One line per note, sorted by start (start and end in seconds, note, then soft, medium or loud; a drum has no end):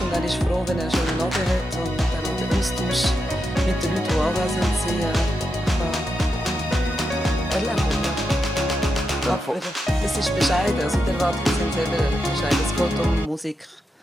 0.00 0.11 F#1 medium
0.00 1.42 F#3 medium
0.00 1.42 B3 medium
0.00 1.42 D#4 medium
0.00 0.15 F4 loud
0.00 closed hi-hat soft
0.13 0.24 B1 medium
0.13 0.26 B2 medium
0.13 0.26 F#3 medium
0.13 0.26 B3 medium
0.13 0.63 D#4 loud
0.13 0.26 D#4 medium
0.13 0.26 F#4 medium
0.13 closed hi-hat medium
0.28 0.37 B1 medium
0.28 0.53 B2 medium
0.28 0.53 F#3 medium
0.28 0.53 B3 medium
0.28 0.53 D#4 medium
0.28 0.53 F#4 medium
0.28 closed hi-hat medium
0.41 0.50 F#1 loud
0.41 kick loud
0.41 closed hi-hat medium
0.54 0.64 B1 medium
0.54 closed hi-hat soft
0.67 0.77 F#1 medium
0.67 0.93 B2 medium
0.67 0.93 F#3 medium
0.67 0.93 B3 medium
0.67 0.93 D#4 medium
0.67 0.93 F#4 loud
0.67 closed hi-hat medium
0.80 0.90 B1 medium
0.80 closed hi-hat soft
0.94 1.03 B1 loud
0.94 kick loud
0.94 snare loud
0.94 closed hi-hat medium
1.07 1.16 B1 medium
1.07 1.17 B2 medium
1.07 1.17 F#3 medium
1.07 1.17 B3 medium
1.07 1.17 D#4 medium
1.07 1.17 G#4 medium
1.07 clap medium
1.07 closed hi-hat soft
1.20 1.29 B1 medium
1.20 1.45 B2 medium
1.20 1.45 F#3 medium
1.20 1.45 B3 medium
1.20 1.45 D#4 medium
1.20 1.45 F#4 medium
1.20 closed hi-hat medium
1.33 1.42 F#1 medium
1.33 clap loud
1.33 closed hi-hat medium
1.46 1.56 B1 loud
1.46 1.51 F#3 medium
1.46 7.74 F#4 medium
1.46 3.55 B4 medium
1.46 7.74 D#5 medium
1.46 3.55 B5 medium
1.46 kick loud
1.46 snare medium
1.46 closed hi-hat medium
1.59 1.69 B1 medium
1.59 1.67 B3 loud
1.59 closed hi-hat soft
1.72 1.82 B1 medium
1.72 1.98 B2 medium
1.72 1.98 F#3 medium
1.72 1.98 B3 medium
1.72 1.80 D#4 medium
1.72 1.98 D#4 medium
1.72 1.98 F#4 medium
1.72 closed hi-hat medium
1.85 1.95 F#1 medium
1.85 1.93 F#4 medium
1.85 closed hi-hat medium
1.99 2.08 B1 loud
1.99 2.03 D#4 medium
1.99 kick loud
1.99 snare soft
1.99 closed hi-hat medium
2.12 2.21 F#1 medium
2.12 2.17 B3 medium
2.12 closed hi-hat soft
2.24 2.34 B1 medium
2.24 2.36 B2 medium
2.24 2.33 F#3 loud
2.24 2.36 F#3 medium
2.24 2.50 F#3 medium
2.24 2.36 B3 medium
2.24 2.36 D#4 medium
2.24 2.49 F#4 medium
2.24 2.36 F#4 medium
2.24 closed hi-hat loud
2.38 2.48 B1 medium
2.38 2.64 B2 medium
2.38 2.64 F#3 medium
2.38 2.50 B3 medium
2.38 2.64 B3 medium
2.38 2.64 D#4 medium
2.38 2.64 F#4 medium
2.38 closed hi-hat medium
2.50 2.61 F#1 loud
2.50 2.89 B3 medium
2.50 2.63 D#4 medium
2.50 2.91 B4 medium
2.50 kick loud
2.50 snare medium
2.50 closed hi-hat medium
2.64 2.74 B1 medium
2.64 2.76 F#4 medium
2.64 closed hi-hat soft
2.78 2.87 B1 medium
2.78 3.27 B2 medium
2.78 3.27 F#3 medium
2.78 3.27 B3 medium
2.78 2.85 D#4 medium
2.78 3.27 D#4 medium
2.78 3.27 F#4 loud
2.78 closed hi-hat loud
2.89 3.00 B1 medium
2.89 2.99 B3 medium
2.89 3.28 C#4 medium
2.89 3.31 C#5 loud
2.89 closed hi-hat soft
3.04 3.14 B1 loud
3.04 3.12 F#3 medium
3.04 kick loud
3.04 snare medium
3.04 closed hi-hat medium
3.17 3.27 B1 medium
3.17 3.22 B3 medium
3.17 closed hi-hat soft
3.29 3.40 F#1 medium
3.29 3.80 G#2 medium
3.29 3.80 G#3 medium
3.29 3.80 B3 medium
3.29 3.38 D#4 medium
3.29 3.80 D#4 medium
3.29 3.55 D#4 medium
3.29 3.80 F#4 medium
3.29 3.57 D#5 loud
3.29 closed hi-hat medium
3.43 3.53 B1 medium
3.43 3.48 F#4 medium
3.43 closed hi-hat medium
3.55 3.66 G#1 loud
3.55 3.61 F#3 medium
3.55 4.06 C#4 medium
3.55 4.10 C#5 loud
3.55 5.65 G#5 medium
3.55 5.65 B5 medium
3.55 kick loud
3.55 snare medium
3.55 closed hi-hat medium
3.70 3.79 G#1 medium
3.70 3.78 G#3 loud
3.70 closed hi-hat soft
3.83 3.92 G#1 medium
3.83 4.09 G#2 medium
3.83 4.09 G#3 medium
3.83 3.91 B3 medium
3.83 4.09 B3 medium
3.83 4.09 D#4 medium
3.83 4.09 F#4 medium
3.83 closed hi-hat loud
3.96 4.06 G#2 medium
3.96 4.04 D#4 medium
3.96 closed hi-hat medium
4.08 4.19 G#1 medium
4.08 4.14 B3 medium
4.08 4.34 B3 medium
4.08 4.33 B4 medium
4.08 kick loud
4.08 snare medium
4.08 closed hi-hat medium
4.22 4.32 G#2 medium
4.22 4.27 G#3 medium
4.22 closed hi-hat soft
4.34 4.45 G#1 medium
4.34 4.47 G#2 medium
4.34 4.43 F#3 loud
4.34 4.60 F#3 medium
4.34 4.47 G#3 medium
4.34 4.47 B3 medium
4.34 4.47 D#4 medium
4.34 4.62 F#4 medium
4.34 4.47 F#4 medium
4.34 closed hi-hat loud
4.48 4.58 G#1 medium
4.48 4.74 G#2 medium
4.48 4.60 G#3 medium
4.48 4.74 G#3 medium
4.48 4.74 B3 medium
4.48 4.74 D#4 medium
4.48 4.74 F#4 medium
4.48 closed hi-hat medium
4.61 4.71 G#2 loud
4.61 5.37 G#3 medium
4.61 4.74 B3 medium
4.61 5.36 G#4 medium
4.61 kick loud
4.61 snare medium
4.61 closed hi-hat medium
4.75 4.85 G#1 medium
4.75 4.87 D#4 medium
4.75 closed hi-hat soft
4.88 4.98 G#1 medium
4.88 5.38 G#2 medium
4.88 5.38 G#3 medium
4.88 4.96 B3 medium
4.88 5.38 B3 medium
4.88 5.38 D#4 medium
4.88 5.38 F#4 loud
4.88 closed hi-hat loud
5.01 5.11 G#1 medium
5.01 5.09 G#3 medium
5.01 closed hi-hat soft
5.14 5.24 G#1 loud
5.14 5.22 F#3 medium
5.14 kick loud
5.14 snare medium
5.14 closed hi-hat medium
5.28 5.37 G#1 medium
5.28 5.32 G#3 medium
5.28 closed hi-hat soft
5.41 5.50 F#1 medium
5.41 5.90 F#3 medium
5.41 5.90 A#3 medium
5.41 5.49 B3 medium
5.41 5.90 D#4 medium
5.41 5.90 F#4 medium
5.41 closed hi-hat medium
5.54 5.63 G#1 medium
5.54 5.59 D#4 medium
5.54 closed hi-hat medium
5.67 5.77 D#2 loud
5.67 5.72 F#3 medium
5.67 7.76 A#5 medium
5.67 9.32 D#6 medium
5.67 kick loud
5.67 snare medium
5.67 closed hi-hat medium
5.80 5.90 D#2 medium
5.80 5.88 A#3 loud
5.80 closed hi-hat soft
5.93 6.03 D#2 medium
5.93 6.19 F#3 medium
5.93 6.19 A#3 medium
5.93 6.01 D#4 medium
5.93 6.19 D#4 medium
5.93 6.19 F#4 medium
5.93 snare medium
5.93 closed hi-hat loud
6.07 6.16 A#1 medium
6.07 6.15 F#4 medium
6.07 closed hi-hat medium
6.20 6.29 D#2 medium
6.20 6.25 D#4 medium
6.20 kick loud
6.20 snare medium
6.20 closed hi-hat medium
6.33 6.42 A#1 medium
6.33 6.38 A#3 medium
6.33 closed hi-hat soft
6.45 6.56 D#2 medium
6.45 6.57 F#3 medium
6.45 6.54 F#3 loud
6.45 6.53 F#3 medium
6.45 6.57 A#3 medium
6.45 6.57 D#4 medium
6.45 6.51 F#4 medium
6.45 6.57 F#4 medium
6.45 snare medium
6.45 closed hi-hat medium
6.59 6.69 D#2 medium
6.59 6.85 F#3 medium
6.59 6.71 A#3 medium
6.59 6.85 A#3 medium
6.59 6.85 D#4 medium
6.59 6.85 F#4 medium
6.59 closed hi-hat medium
6.71 6.82 A#1 loud
6.71 7.10 B3 medium
6.71 6.84 D#4 medium
6.71 7.08 B4 medium
6.71 kick loud
6.71 snare medium
6.71 closed hi-hat medium
6.85 6.95 D#2 medium
6.85 6.97 F#4 medium
6.85 closed hi-hat soft
6.99 7.08 D#2 medium
6.99 7.48 F#3 loud
6.99 7.48 A#3 medium
6.99 7.07 D#4 medium
6.99 7.48 D#4 medium
6.99 7.48 F#4 loud
6.99 snare medium
6.99 closed hi-hat medium
7.10 7.21 D#2 medium
7.10 7.20 A#3 medium
7.10 7.49 C#4 medium
7.10 7.52 C#5 loud
7.10 closed hi-hat medium
7.25 7.35 D#2 loud
7.25 7.33 F#3 medium
7.25 kick loud
7.25 snare medium
7.25 closed hi-hat medium
7.38 7.48 D#2 medium
7.38 7.43 A#3 medium
7.38 closed hi-hat soft
7.50 7.61 C#2 loud
7.50 8.01 C#3 medium
7.50 8.01 G#3 medium
7.50 8.01 C#4 medium
7.50 7.59 D#4 medium
7.50 8.01 D#4 medium
7.50 7.76 D#4 medium
7.50 8.01 F4 medium
7.50 7.78 D#5 loud
7.50 snare medium
7.50 closed hi-hat medium
7.64 7.74 D#2 medium
7.64 7.69 F#4 medium
7.64 closed hi-hat medium
7.76 7.87 C#2 loud
7.76 7.82 F3 medium
7.76 8.27 G#3 medium
7.76 9.34 F4 medium
7.76 8.31 G#4 loud
7.76 9.34 C#5 medium
7.76 9.34 G#5 medium
7.76 kick loud
7.76 snare medium
7.76 closed hi-hat medium
7.91 8.00 C#2 medium
7.91 7.99 G#3 loud
7.91 snare medium
7.91 closed hi-hat soft
8.04 8.13 C#2 medium
8.04 8.30 C#3 medium
8.04 8.30 G#3 medium
8.04 8.12 C#4 medium
8.04 8.30 C#4 medium
8.04 8.30 D#4 medium
8.04 8.30 F4 loud
8.04 snare medium
8.04 closed hi-hat medium
8.17 8.27 G#1 medium
8.17 8.25 D#4 medium
8.17 snare medium
8.17 closed hi-hat medium
8.29 8.40 C#2 medium
8.29 8.35 C#4 medium
8.29 8.55 C#4 medium
8.29 8.54 C#5 loud
8.29 kick loud
8.29 snare loud
8.29 closed hi-hat medium
8.43 8.53 G#1 medium
8.43 8.48 G#3 medium
8.43 snare medium
8.43 closed hi-hat soft
8.55 8.66 C#2 medium
8.55 8.68 C#3 medium
8.55 8.64 F3 loud
8.55 8.68 G#3 medium
8.55 8.68 C#4 medium
8.55 8.82 C#4 medium
8.55 8.68 D#4 medium
8.55 8.68 F4 medium
8.55 8.83 C#5 loud
8.55 snare loud
8.55 closed hi-hat medium
8.70 8.79 C#2 medium
8.70 8.95 C#3 medium
8.70 8.82 G#3 medium
8.70 8.95 G#3 medium
8.70 8.95 C#4 medium
8.70 8.95 D#4 medium
8.70 8.95 F4 medium
8.70 snare medium
8.70 closed hi-hat medium
8.82 8.92 G#1 loud
8.82 9.33 G#3 medium
8.82 8.95 C#4 medium
8.82 9.31 G#4 medium
8.82 kick loud
8.82 snare loud
8.82 closed hi-hat medium
8.96 9.06 C#2 medium
8.96 9.08 D#4 medium
8.96 snare medium
8.96 closed hi-hat soft
9.09 9.19 C#2 medium
9.09 9.35 C#3 loud
9.09 9.35 G#3 medium
9.09 9.35 C#4 medium
9.09 9.35 D#4 medium
9.09 9.17 F4 medium
9.09 9.35 F4 loud
9.09 snare loud
9.09 closed hi-hat medium
9.22 9.32 C#2 medium
9.22 9.34 F4 medium
9.22 snare medium
9.22 closed hi-hat soft
9.62 snare medium
9.75 snare medium
9.87 9.98 C#2 loud
9.87 9.93 F3 medium
9.87 10.25 D#4 medium
9.87 13.27 G#4 medium
9.87 10.28 D#5 loud
9.87 13.27 D#5 medium
9.87 13.27 F5 medium
9.87 13.27 C#6 medium
9.87 kick loud
9.87 closed hi-hat medium
9.87 crash loud
10.01 10.11 C#2 medium
10.01 10.09 G#3 loud
10.01 closed hi-hat soft
10.14 10.24 C#2 medium
10.14 10.40 C#3 medium
10.14 10.40 G#3 medium
10.14 10.22 C#4 medium
10.14 10.40 C#4 medium
10.14 10.40 D#4 medium
10.14 10.40 F4 medium
10.14 closed hi-hat loud
10.26 10.37 G#1 medium
10.26 10.65 C#4 medium
10.26 10.35 D#4 medium
10.26 10.64 C#5 loud
10.26 closed hi-hat medium
10.41 10.50 C#2 loud
10.41 10.45 C#4 medium
10.41 kick loud
10.41 snare loud
10.41 closed hi-hat medium
10.54 10.63 G#1 medium
10.54 10.59 G#3 medium
10.54 closed hi-hat soft
10.66 10.77 C#2 medium
10.66 10.78 C#3 medium
10.66 10.75 F3 loud
10.66 10.78 G#3 medium
10.66 10.92 B3 medium
10.66 10.78 C#4 medium
10.66 10.78 D#4 medium
10.66 10.78 F4 medium
10.66 10.94 B4 loud
10.66 closed hi-hat loud
10.66 high conga medium
10.80 10.90 C#2 medium
10.80 11.06 C#3 medium
10.80 10.92 G#3 medium
10.80 11.06 G#3 medium
10.80 11.06 C#4 medium
10.80 11.06 D#4 medium
10.80 11.06 F4 medium
10.80 closed hi-hat medium
10.92 11.03 G#1 loud
10.92 11.43 A#3 medium
10.92 11.05 C#4 medium
10.92 11.42 A#4 loud
10.92 kick loud
10.92 closed hi-hat medium
11.06 11.16 C#2 medium
11.06 11.18 D#4 medium
11.06 closed hi-hat soft
11.06 high conga medium
11.20 11.29 C#2 medium
11.20 11.45 C#3 medium
11.20 11.45 G#3 medium
11.20 11.45 C#4 medium
11.20 11.28 C#4 medium
11.20 11.45 D#4 medium
11.20 11.45 F4 loud
11.20 closed hi-hat loud
11.33 11.42 C#2 medium
11.33 11.41 G#3 medium
11.33 closed hi-hat medium
11.45 11.56 C#2 loud
11.45 11.54 F3 medium
11.45 11.96 G#3 medium
11.45 11.95 G#4 medium
11.45 kick loud
11.45 snare loud
11.45 closed hi-hat medium
11.59 11.69 C#2 medium
11.59 11.69 C#3 medium
11.59 11.64 G#3 medium
11.59 11.69 G#3 medium
11.59 11.69 C#4 medium
11.59 11.69 D#4 medium
11.59 11.69 G#4 medium
11.59 closed hi-hat soft
11.72 11.82 B1 loud
11.72 11.98 C#3 medium
11.72 11.98 G#3 medium
11.72 11.80 C#4 medium
11.72 11.98 C#4 medium
11.72 11.98 D#4 medium
11.72 11.98 F4 medium
11.72 closed hi-hat medium
11.85 11.95 C#2 medium
11.85 11.90 D#4 medium
11.85 closed hi-hat medium
11.97 12.08 C#2 loud
11.97 12.03 F3 medium
11.97 12.24 G#3 medium
11.97 12.25 G#4 loud
11.97 kick loud
11.97 closed hi-hat medium
12.12 12.21 C#2 medium
12.12 12.20 G#3 loud
12.12 closed hi-hat soft
12.24 12.35 C#2 loud
12.24 12.51 C#3 medium
12.24 12.75 F3 medium
12.24 12.51 G#3 medium
12.24 12.33 C#4 medium
12.24 12.51 C#4 medium
12.24 12.51 D#4 medium
12.24 12.79 F4 loud
12.24 12.51 F4 loud
12.24 closed hi-hat loud
12.38 12.48 G#1 medium
12.38 12.46 D#4 medium
12.38 closed hi-hat medium
12.51 12.61 C#2 loud
12.51 12.56 C#4 medium
12.51 kick loud
12.51 snare loud
12.51 closed hi-hat medium
12.65 12.74 G#1 medium
12.65 12.69 G#3 medium
12.65 closed hi-hat soft
12.76 12.87 C#2 medium
12.76 12.89 C#3 medium
12.76 12.85 F3 loud
12.76 12.89 G#3 medium
12.76 13.03 G#3 medium
12.76 12.89 C#4 medium
12.76 12.89 D#4 medium
12.76 12.89 F4 medium
12.76 13.01 G#4 loud
12.76 closed hi-hat loud
12.76 high conga medium
12.91 13.00 C#2 medium
12.91 13.16 C#3 medium
12.91 13.03 G#3 medium
12.91 13.16 G#3 medium
12.91 13.16 C#4 medium
12.91 13.16 D#4 medium
12.91 13.16 F4 medium
12.91 closed hi-hat medium
13.03 13.14 G#1 loud
13.03 13.27 G#3 medium
13.03 13.16 C#4 medium
13.03 13.27 G#4 loud
13.03 kick loud
13.03 closed hi-hat medium
13.17 13.27 C#2 medium
13.17 13.27 D#4 medium
13.17 closed hi-hat soft